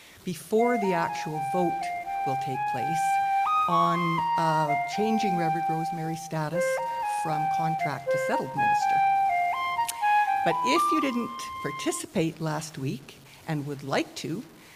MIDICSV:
0, 0, Header, 1, 2, 480
1, 0, Start_track
1, 0, Tempo, 550964
1, 494, Time_signature, 6, 3, 24, 8
1, 494, Tempo, 505902
1, 1454, Tempo, 475436
1, 4334, Tempo, 519031
1, 7694, Tempo, 489396
1, 10094, Tempo, 518135
1, 11482, End_track
2, 0, Start_track
2, 0, Title_t, "Flute"
2, 0, Program_c, 0, 73
2, 494, Note_on_c, 0, 77, 68
2, 744, Note_on_c, 0, 82, 67
2, 758, Note_off_c, 0, 77, 0
2, 984, Note_on_c, 0, 80, 65
2, 999, Note_off_c, 0, 82, 0
2, 1212, Note_off_c, 0, 80, 0
2, 1218, Note_on_c, 0, 79, 67
2, 1691, Note_on_c, 0, 77, 68
2, 1706, Note_off_c, 0, 79, 0
2, 1925, Note_off_c, 0, 77, 0
2, 1931, Note_on_c, 0, 79, 74
2, 2421, Note_on_c, 0, 80, 78
2, 2436, Note_off_c, 0, 79, 0
2, 2650, Note_on_c, 0, 79, 90
2, 2665, Note_off_c, 0, 80, 0
2, 3350, Note_on_c, 0, 87, 106
2, 3365, Note_off_c, 0, 79, 0
2, 3590, Note_off_c, 0, 87, 0
2, 3597, Note_on_c, 0, 85, 102
2, 3837, Note_on_c, 0, 84, 99
2, 3853, Note_off_c, 0, 85, 0
2, 4078, Note_on_c, 0, 82, 97
2, 4093, Note_off_c, 0, 84, 0
2, 4557, Note_off_c, 0, 82, 0
2, 4563, Note_on_c, 0, 77, 77
2, 4794, Note_on_c, 0, 79, 71
2, 4807, Note_off_c, 0, 77, 0
2, 6017, Note_off_c, 0, 79, 0
2, 6272, Note_on_c, 0, 72, 78
2, 6501, Note_on_c, 0, 82, 69
2, 6515, Note_off_c, 0, 72, 0
2, 6733, Note_on_c, 0, 80, 71
2, 6747, Note_off_c, 0, 82, 0
2, 6969, Note_on_c, 0, 79, 75
2, 6983, Note_off_c, 0, 80, 0
2, 7438, Note_off_c, 0, 79, 0
2, 7443, Note_on_c, 0, 77, 79
2, 7500, Note_off_c, 0, 77, 0
2, 7693, Note_on_c, 0, 72, 90
2, 7936, Note_off_c, 0, 72, 0
2, 7942, Note_on_c, 0, 82, 85
2, 8001, Note_off_c, 0, 82, 0
2, 8186, Note_on_c, 0, 80, 98
2, 8410, Note_off_c, 0, 80, 0
2, 8416, Note_on_c, 0, 79, 97
2, 8895, Note_on_c, 0, 77, 96
2, 8910, Note_off_c, 0, 79, 0
2, 9129, Note_on_c, 0, 84, 103
2, 9144, Note_off_c, 0, 77, 0
2, 9362, Note_off_c, 0, 84, 0
2, 9368, Note_on_c, 0, 82, 98
2, 9427, Note_off_c, 0, 82, 0
2, 9602, Note_on_c, 0, 80, 94
2, 9843, Note_off_c, 0, 80, 0
2, 9851, Note_on_c, 0, 79, 87
2, 10091, Note_on_c, 0, 83, 87
2, 10105, Note_off_c, 0, 79, 0
2, 10319, Note_on_c, 0, 86, 78
2, 10333, Note_off_c, 0, 83, 0
2, 10569, Note_on_c, 0, 84, 68
2, 10582, Note_off_c, 0, 86, 0
2, 11482, Note_off_c, 0, 84, 0
2, 11482, End_track
0, 0, End_of_file